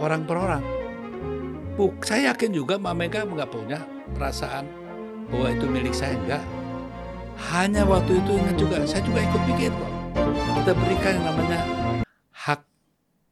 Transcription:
Already playing: viola section C4, cello section F4
0.01 violin section A4 D#5 F5
0.40 double bass section A#1, viola section C#4, cello section F4
0.60 cello section C5
0.81 viola section A#3, cello section A#4, violin section A#4 C#5 F5
1.01 cello section G#4
1.12 cello section F#4
1.21 double bass section D#2, viola section C4, cello section G#4, violin section C5 F#5
1.41 cello section F#4
1.53 cello section D#4
1.62 double bass section F2, viola section A3, cello section C#4
2.03 cello section C4, violin section A4 F5
2.25 violin section A#4
2.44 violin section C5 F5
2.66 violin section A4
2.86 double bass section A#1, viola section A#3, cello section C#4
3.08 cello section G#4
3.28 viola section C#4, cello section F#4, violin section A#4 F5
3.48 cello section F4
3.68 cello section D#4, violin section A#4 F5
3.88 cello section C#4
3.99 cello section D#4
4.08 double bass section C2, viola section A3, cello section F4
4.47 viola section F3, violin section A4 D#5 F5
4.87 viola section A3, violin section A4 D#5 F5
5.26 double bass section A#1, viola section A#3, cello section C#4, violin section A#4 C#5 F5
5.48 cello section A#4
5.67 double bass section D#2, viola section C4, cello section G#4, violin section C5 F#5
5.87 cello section F#4, violin section A#4
6.07 double bass section F2, cello section F4, violin section A4 C5 F5
6.29 cello section C4
6.48 double bass section A#1, viola section F3, cello section C4, violin section A#4 C#5 F5
6.91 viola section F3, cello section A#3, violin section A#4 C#5 F5
7.12 viola section F#3
7.32 viola section G#3
7.53 viola section A#3
7.74 double bass section D2, cello section D2, viola section D3, violin section D4 D5
7.95 double bass section A1, cello section A2, viola section A3, violin section A4 A5
8.15 double bass section G1, cello section G2, viola section G3, violin section G4 G5
8.35 double bass section F1, cello section F2, viola section F3, violin section F4 F5
8.56 cello section D#2, double bass section D#2, viola section D#3, violin section D#4 D#5
8.76 cello section D2, double bass section D2, viola section D3, violin section D4 D5
8.86 cello section D#2, viola section D#3, violin section D#4 D#5
8.95 double bass section F1, cello section F2, viola section F3, violin section F4 F5
10.15 double bass section A#1, cello section A#2, viola section F3 D4, violin section D4 D5
10.26 cello section A#2, viola section D3
10.35 double bass section A#1, cello section A#2, viola section D3, violin section A4 A5
10.45 cello section A#2, viola section F3
10.55 double bass section A#1, cello section A#2, viola section D3, violin section G4 G5
10.65 cello section A#2, viola section D3
10.75 double bass section A#1, cello section A#2, viola section F3, violin section F4 F5
10.85 cello section A#2, viola section D3
10.96 cello section D#2, double bass section D#2, viola section C3 C4, violin section D#4 D#5
11.06 cello section D#2, viola section G3
11.15 double bass section D#2, cello section D#2, viola section D#3, violin section G4 G5
11.37 double bass section F1, cello section F2, viola section A3, violin section F4 F5
11.48 cello section F2, viola section F3
11.58 double bass section F1, cello section F2, viola section C3
11.68 cello section F2, viola section A3
11.79 double bass section F1, cello section A#2, viola section F3
11.89 viola section C3
11.99 double bass section F1, viola section A3

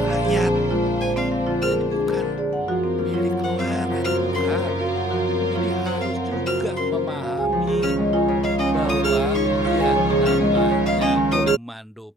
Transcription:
Already playing: double bass A#1, harp D3 F3 G#3 A#3 C4, violin section D4 C5, marimba G#4, vibraphone D5
0.10 vibraphone F5
0.25 harp F3, marimba G#4
0.40 marimba C4, vibraphone G#4
0.56 harp A#3
0.71 harp G#3, marimba F4, vibraphone C5
0.86 vibraphone F5
1.01 marimba C5, violin G#5
1.16 marimba C4, vibraphone D5, violin F5
1.31 harp C4, vibraphone F5
1.46 harp D3, marimba F4
1.62 harp C4, marimba G#4, vibraphone A#4, violin F6
1.91 marimba D4, vibraphone G#4
2.07 harp A#3, vibraphone A#4
2.22 harp D3
2.38 marimba G#4, vibraphone D5
2.53 double bass F#2, violin section F4 A#4, vibraphone F#5
2.68 harp F3, marimba F#4
2.84 marimba C4, vibraphone A#4
2.98 harp A#3
3.14 harp F#3, marimba F4, vibraphone C#5
3.30 vibraphone F#5
3.44 marimba C5, violin F#5
3.59 marimba C4, violin F5, vibraphone F5
3.74 harp C4, vibraphone F#5
3.89 harp C#3, marimba F4
4.04 harp C4, marimba F#4, vibraphone C5, violin F6
4.34 marimba C#4, vibraphone A#4, violin C6
4.49 harp A#3, vibraphone C5
4.65 harp C#3
4.80 marimba F#4, vibraphone F5
4.95 vibraphone F#5
5.10 harp F3, marimba F#4
5.25 marimba C4, vibraphone A#4
5.41 harp A#3
5.55 harp F#3, marimba F4, vibraphone C#5
5.71 vibraphone F#5
5.86 marimba C5, violin F#5
6.01 marimba C4, violin F5, vibraphone F5
6.16 harp C4, vibraphone F#5
6.31 harp C#3, marimba F4
6.46 harp C4, marimba F#4, vibraphone C5, violin F6
6.77 marimba C#4, vibraphone A#4, violin C6
6.92 harp A#3, vibraphone C5
7.07 harp C#3
7.23 marimba F#4, vibraphone F5
7.37 double bass C#2, violin section F4 C#5, marimba G#4, vibraphone G#5
7.52 harp F3
7.67 harp D#3, marimba G#4, vibraphone G#4
7.82 marimba C#4, harp C#4, violin F6
7.98 harp G#3, vibraphone D#5
8.13 harp D#4, marimba F4, vibraphone G#5
8.28 harp C#3
8.43 marimba D#5, violin F5, vibraphone F5
8.58 marimba C#4, harp D#4, violin D#5, vibraphone G#5
8.74 harp D#3
8.89 harp D#4, marimba F4, vibraphone C#5, violin D#6
9.04 marimba G#4, violin F6
9.19 vibraphone G#4
9.34 harp C#4, marimba D#4, vibraphone C#5, violin C#6
9.50 harp D#3
9.65 harp C#3, marimba F4, vibraphone F5
9.80 marimba G#4, vibraphone G#5
9.95 harp F3
10.10 harp D#3, marimba G#4, vibraphone G#4
10.25 harp C#4, marimba C#4, violin F6
10.40 harp G#3, vibraphone D#5
10.55 harp D#4, marimba F4, vibraphone G#5
10.71 harp C#3
10.86 marimba D#5, violin F5, vibraphone F5
11.00 marimba C#4, harp D#4, violin D#5, vibraphone G#5
11.16 harp D#3
11.31 harp D#4, marimba F4, vibraphone C#5, violin D#6
11.46 marimba G#4, violin F6

